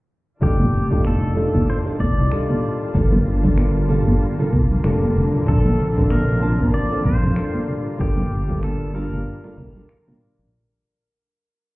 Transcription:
0.41 fretless electric bass F1, string section D#3 G3 F4 D5 A5, nylon-string guitar G3 D4 D#4 F4 A4, pedal steel guitar G4, kick, cabasa
0.60 mid tom, high conga, low conga, cabasa
0.73 fretless electric bass F1, cabasa
0.90 nylon-string guitar G3 D4 D#4 F4 A4, kick, cabasa
1.05 pedal steel guitar A4, finger snap, mid tom, high conga, cabasa
1.35 nylon-string guitar G3 D4 D#4 F4 A4, cabasa
1.55 fretless electric bass F1, kick, mid tom, high conga, cabasa
1.68 pedal steel guitar C5, cabasa
1.85 nylon-string guitar G3 D4 D#4 F4 A4, cabasa
2.00 fretless electric bass F1, pedal steel guitar D5, kick, mid tom, high conga, cabasa
2.18 fretless electric bass C2, cabasa
2.30 nylon-string guitar G3 D4 D#4 F4 A4, finger snap, cabasa
2.50 mid tom, high conga, cabasa
2.64 cabasa
2.82 cabasa
2.93 fretless electric bass G1, string section D3 A#3, nylon-string guitar G3 A#3 D4 F4 A4, kick, mid tom, cabasa
3.12 high conga, low conga, cabasa
3.26 fretless electric bass G1, cabasa
3.43 nylon-string guitar G3 A#3 D4 F4 A4, kick, mid tom, low conga, cabasa
3.57 finger snap, high conga, cabasa
3.77 cabasa
3.88 nylon-string guitar G3 A#3 D4 F4 A4, mid tom, cabasa
4.08 fretless electric bass G1, high conga, cabasa
4.21 cabasa
4.38 nylon-string guitar G3 A#3 D4 F4 A4, mid tom, cabasa
4.52 fretless electric bass C2, kick, high conga, cabasa
4.71 low conga, cabasa
4.83 fretless electric bass F1, nylon-string guitar G3 A#3 D4 F4 A4, finger snap, mid tom, cabasa
5.01 high conga, cabasa
5.16 fretless electric bass F1, cabasa
5.34 mid tom, cabasa
5.46 fretless electric bass A#1, nylon-string guitar F3 A#3 C4 D4 A4, string section C4 F4, pedal steel guitar A4, kick, cabasa
5.65 high conga, low conga, cabasa
5.79 fretless electric bass A#1, mid tom, cabasa
5.97 nylon-string guitar F3 A#3 C4 D4 A4, kick, cabasa
6.10 pedal steel guitar A#4, finger snap, high conga, cabasa
6.29 mid tom
6.41 nylon-string guitar F3 A#3 C4 D4 A5, cabasa
6.60 fretless electric bass A#1, kick, high conga, cabasa
6.73 pedal steel guitar D5, mid tom, cabasa
6.90 nylon-string guitar F3 A#3 C4 D4 A4, cabasa
7.05 fretless electric bass A#1, pedal steel guitar C5, kick, high conga, cabasa
7.23 fretless electric bass F2, mid tom, cabasa
7.35 nylon-string guitar G3 A#3 D4 F4 A4, finger snap, cabasa
7.54 high conga, cabasa
7.68 string section G3, mid tom, cabasa
7.87 cabasa
7.98 fretless electric bass G1, nylon-string guitar G3 A#3 D4 F4 A4, pedal steel guitar G4, kick, cabasa
8.18 mid tom, high conga, low conga, cabasa
8.31 fretless electric bass G1, cabasa
8.48 nylon-string guitar G3 A#3 D4 F4 A4, kick, low conga, cabasa
8.63 pedal steel guitar A4, finger snap, mid tom, high conga, cabasa
8.93 nylon-string guitar G3 A#3 D4 F4 A5, pedal steel guitar A#4, cabasa
9.12 fretless electric bass G1, mid tom, high conga, cabasa
9.27 cabasa
9.44 nylon-string guitar G3 A#3 D4 F4 A4, finger snap
9.57 fretless electric bass C2, nylon-string guitar G3 A#3 D4 F4 A4, kick, mid tom, high conga, cabasa
9.75 nylon-string guitar G3 A#3 D4 F4 A4, low conga
9.89 finger snap
10.06 nylon-string guitar G3 A#3 D4 F4 A#4, mid tom, high conga
10.39 fretless electric bass A#1

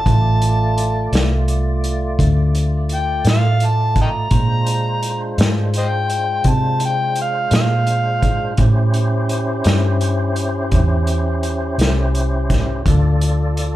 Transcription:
Already playing: harmonica A5
0.06 fingered electric bass A1, tonewheel organ A3 F4 D5, kick, closed hi-hat
0.42 closed hi-hat
0.78 closed hi-hat
1.12 fingered electric bass C2, snare, closed hi-hat
1.48 closed hi-hat
1.84 closed hi-hat
2.19 fingered electric bass D2, kick, closed hi-hat
2.55 closed hi-hat
2.89 closed hi-hat
2.94 harmonica G5
3.25 fingered electric bass A2, snare, closed hi-hat
3.29 harmonica F5
3.60 closed hi-hat
3.66 harmonica A5
3.96 kick, closed hi-hat
4.02 harmonica D#5 G5 A#5
4.30 fingered electric bass A#2, tonewheel organ G#3 D4 F4 C5, kick, closed hi-hat
4.66 closed hi-hat
5.03 closed hi-hat
5.38 fingered electric bass G#2, snare, closed hi-hat
5.74 closed hi-hat
5.78 harmonica C5 D#5 G5
6.10 closed hi-hat
6.44 fingered electric bass C3, kick, closed hi-hat
6.50 harmonica A5
6.80 closed hi-hat
6.85 harmonica G5
7.16 closed hi-hat
7.21 harmonica F5
7.51 fingered electric bass A#2, snare, closed hi-hat
7.56 harmonica F5
7.87 closed hi-hat
8.23 kick, closed hi-hat
8.57 fingered electric bass A2, tonewheel organ C#4 E4 G4 C5, kick, closed hi-hat
8.94 closed hi-hat
9.29 closed hi-hat
9.64 fingered electric bass G2, snare, closed hi-hat
10.01 closed hi-hat
10.36 closed hi-hat
10.72 fingered electric bass E2, kick, closed hi-hat
11.07 closed hi-hat
11.43 closed hi-hat
11.78 fingered electric bass C2, snare, closed hi-hat
12.15 closed hi-hat
12.50 kick, snare, closed hi-hat
12.85 fingered electric bass D2, tonewheel organ D4 F4 A4 D5, kick, closed hi-hat
13.21 closed hi-hat
13.57 closed hi-hat

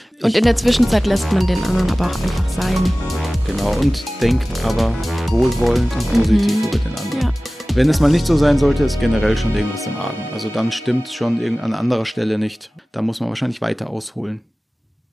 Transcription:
0.44 fm bass D#1, analog synth pad F#3 D#4 C#5, synth stab C#4 F#4 A#4, string section D#4, kick, closed hi-hat, ride
0.50 string section A#4
0.58 fm bass D#1, closed hi-hat
0.67 open hi-hat, ride
0.83 fm bass D#1, synth stab C#4 F#4 A#4, closed hi-hat
0.92 kick, snare, closed hi-hat, ride
0.98 string section F#5
1.07 fm bass E1, synth stab C#4 F#4 A#4
1.16 fm bass D#2, string section D#5, open hi-hat, ride
1.31 cross-stick, closed hi-hat
1.40 fm bass D#1, synth bell A#5, kick, closed hi-hat, ride
1.55 synth bell A#5, snare, closed hi-hat
1.65 fm bass D#1, cross-stick, open hi-hat, ride
1.79 cross-stick, closed hi-hat
1.89 kick, snare, closed hi-hat, ride
2.03 fm bass C#2, synth stab C#4 F#4 C#5, closed hi-hat, ride
2.13 fm bass D#1, open hi-hat, ride
2.28 closed hi-hat
2.37 synth stab C#4 F#4 A#4, analog synth pad D#5, kick, closed hi-hat, ride
2.52 closed hi-hat
2.61 fm bass D#1, open hi-hat, ride
2.76 synth stab C#4 F#4 A#4, synth bell C#6, snare, closed hi-hat
2.85 kick, snare, closed hi-hat, ride
3.01 synth stab C#4 F#4 A#4
3.10 fm bass D#2, open hi-hat, ride
3.24 cross-stick, snare, closed hi-hat
3.34 fm bass D#1, kick, closed hi-hat, open hi-hat
3.49 closed hi-hat
3.58 fm bass D#1, cross-stick, open hi-hat, ride
3.73 cross-stick, snare, closed hi-hat
3.82 kick, snare, closed hi-hat, ride
3.97 closed hi-hat
4.06 synth bell G#5, open hi-hat, ride
4.21 fm bass D#1, synth bell G#5, closed hi-hat
4.31 fm bass E1, analog synth pad G#3 E4 B4, synth stab E4 G#4 B4, string section E4, kick, closed hi-hat, ride
4.39 string section B4
4.45 fm bass E1, closed hi-hat
4.55 open hi-hat, ride
4.70 fm bass E1, synth stab E4 G#4 B4, closed hi-hat
4.79 string section G#5, kick, snare, closed hi-hat, ride
4.94 fm bass F#1, synth stab E4 G#4 B4
5.04 fm bass E2, open hi-hat, ride
5.18 cross-stick, closed hi-hat
5.28 fm bass E1, synth bell A#5, kick, closed hi-hat, ride
5.42 synth bell A#5, snare, closed hi-hat
5.52 fm bass E1, cross-stick, open hi-hat, ride
5.67 cross-stick, closed hi-hat
5.76 kick, snare, closed hi-hat, ride
5.90 fm bass B1, synth stab E4 G#4 C#5, closed hi-hat, ride
6.00 fm bass E1, open hi-hat, ride
6.15 closed hi-hat
6.24 kick, closed hi-hat
6.39 closed hi-hat
6.49 open hi-hat
6.63 closed hi-hat
6.73 kick, snare, closed hi-hat
6.97 open hi-hat
7.12 cross-stick, closed hi-hat
7.21 kick, closed hi-hat
7.36 closed hi-hat
7.46 cross-stick, open hi-hat
7.60 cross-stick, closed hi-hat
7.69 kick, snare, closed hi-hat
7.84 closed hi-hat
7.94 fm bass D#1, analog synth pad C#4 F#4 D#5, synth stab C#4 F#4 A#4, string section D#4, kick, crash
8.03 string section A#4
8.35 string section D#5
8.41 string section F#5

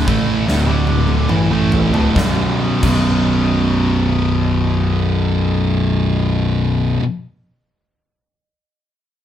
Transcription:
0.07 picked electric bass A1, distorted electric guitar A2 E3 A3, kick
0.47 picked electric bass D1, distorted electric guitar D2 A2, snare
0.67 picked electric bass D1, distorted electric guitar D2 A2 D3
0.87 high tom
1.08 high tom
1.29 picked electric bass A1, distorted electric guitar A2 E3, mid tom
1.50 picked electric bass A1, distorted electric guitar A2 E3 A3
1.72 floor tom
1.93 picked electric bass D1, distorted electric guitar D2 A2, floor tom
2.15 picked electric bass B0, distorted electric guitar B1 F#2, kick, snare
2.19 distorted electric guitar B2
2.82 picked electric bass B0, distorted electric guitar B1 F#2 B2, kick, crash

